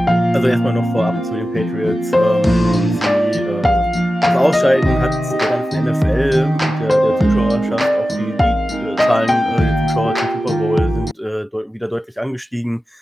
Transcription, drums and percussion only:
2.44 kick, crash
2.73 tambourine
3.02 clap
3.33 tambourine
3.64 kick
3.93 tambourine
4.23 clap
4.52 tambourine
4.83 kick
5.12 tambourine
5.41 clap
5.71 tambourine
6.02 kick
6.32 tambourine
6.61 clap
6.91 tambourine
7.21 kick
7.50 tambourine
7.79 clap
8.10 tambourine
8.40 kick
8.69 tambourine
8.99 clap
9.28 tambourine
9.58 kick
9.88 tambourine
10.16 clap
10.47 tambourine
10.77 kick
11.06 tambourine

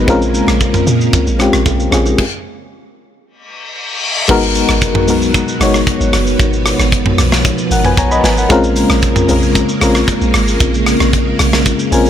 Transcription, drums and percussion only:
0.08 kick, low conga, shaker
0.22 shaker
0.34 low bongo, shaker
0.47 cross-stick, high bongo, shaker
0.61 kick, high bongo, shaker
0.74 mid tom, shaker
0.87 shaker
1.01 shaker
1.13 kick, low conga, shaker
1.27 shaker
1.39 cross-stick, low bongo, shaker
1.53 cross-stick, shaker
1.66 kick, high bongo, shaker
1.80 shaker
1.92 cross-stick, low conga, shaker
2.06 low bongo, shaker
2.18 kick, crash
4.29 kick, crash
4.43 shaker
4.55 open hi-hat, shaker
4.69 cross-stick, shaker
4.82 kick, hi-hat pedal, shaker
4.95 mid tom
5.08 open hi-hat, shaker
5.22 shaker
5.34 kick, hi-hat pedal, shaker
5.48 shaker
5.61 cross-stick, open hi-hat, shaker
5.74 cross-stick, shaker
5.87 kick, hi-hat pedal, shaker
6.01 shaker
6.13 cross-stick, open hi-hat, shaker
6.27 shaker
6.39 kick, hi-hat pedal, shaker
6.53 shaker
6.66 cross-stick, open hi-hat, shaker
6.80 cross-stick, shaker
6.92 kick, hi-hat pedal, shaker
7.06 mid tom
7.18 cross-stick, open hi-hat, shaker
7.32 cross-stick, snare, shaker
7.45 kick, hi-hat pedal, shaker
7.58 shaker
7.71 open hi-hat, shaker
7.85 mid tom, shaker
7.97 kick, hi-hat pedal, shaker
8.11 shaker
8.24 snare, open hi-hat, shaker
8.38 shaker
8.50 kick, hi-hat pedal, shaker
8.64 shaker
8.76 open hi-hat, shaker
8.90 cross-stick, shaker
9.02 kick, hi-hat pedal, shaker
9.16 mid tom, shaker
9.29 open hi-hat, shaker
9.43 shaker
9.55 kick, hi-hat pedal, shaker
9.69 shaker
9.81 cross-stick, open hi-hat, shaker
9.95 cross-stick, shaker
10.08 kick, hi-hat pedal, shaker
10.21 shaker
10.34 cross-stick, open hi-hat, shaker
10.48 shaker
10.60 kick, hi-hat pedal, shaker
10.74 shaker
10.86 cross-stick, open hi-hat, shaker
11.00 cross-stick, shaker
11.13 kick, hi-hat pedal, shaker
11.39 cross-stick, open hi-hat, shaker
11.53 cross-stick, snare, shaker
11.66 kick, hi-hat pedal, shaker
11.79 shaker
11.92 open hi-hat, shaker
12.06 shaker

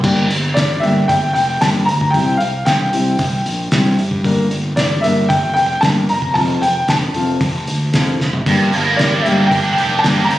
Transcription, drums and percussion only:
0.04 kick, crash
0.31 open hi-hat
0.57 snare, open hi-hat
0.83 open hi-hat
1.09 kick, open hi-hat
1.36 open hi-hat
1.61 snare, open hi-hat
1.89 open hi-hat
2.01 kick
2.14 kick, open hi-hat
2.41 open hi-hat
2.66 snare, open hi-hat
2.93 open hi-hat
3.19 kick, open hi-hat
3.46 open hi-hat
3.72 snare, open hi-hat
3.99 open hi-hat
4.11 kick
4.24 kick, open hi-hat
4.51 open hi-hat
4.77 snare, open hi-hat
5.04 open hi-hat
5.30 kick, open hi-hat
5.57 open hi-hat
5.83 snare, open hi-hat
6.09 open hi-hat
6.22 kick
6.35 kick, open hi-hat
6.63 open hi-hat
6.88 snare, open hi-hat
7.14 open hi-hat
7.41 kick, open hi-hat
7.67 open hi-hat
7.94 snare, open hi-hat
8.21 snare
8.33 floor tom
8.46 kick, open hi-hat
8.73 open hi-hat
8.99 snare, open hi-hat
9.26 open hi-hat
9.51 kick, open hi-hat
9.78 open hi-hat
10.04 snare, open hi-hat
10.31 open hi-hat

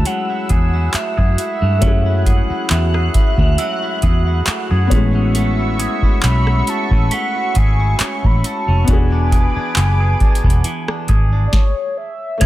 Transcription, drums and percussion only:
0.05 closed hi-hat
0.49 kick, closed hi-hat
0.94 clap, closed hi-hat
1.18 kick
1.38 closed hi-hat
1.82 kick, closed hi-hat
2.26 kick, closed hi-hat
2.70 clap, closed hi-hat
2.94 cross-stick
3.14 kick, closed hi-hat
3.38 kick
3.58 closed hi-hat
4.02 kick, closed hi-hat
4.47 clap, closed hi-hat
4.91 kick, closed hi-hat
5.35 closed hi-hat
5.80 closed hi-hat
6.02 kick
6.23 clap, closed hi-hat
6.47 cross-stick
6.67 closed hi-hat
6.91 kick
7.11 closed hi-hat
7.55 kick, closed hi-hat
8.00 clap, closed hi-hat
8.24 kick
8.44 closed hi-hat
8.88 kick, closed hi-hat
9.32 kick, closed hi-hat
9.76 clap, closed hi-hat
10.20 kick, closed hi-hat
10.35 closed hi-hat
10.44 kick
10.50 closed hi-hat
10.64 closed hi-hat
10.88 cross-stick
11.08 kick, closed hi-hat
11.53 kick, snare
12.41 kick, closed hi-hat

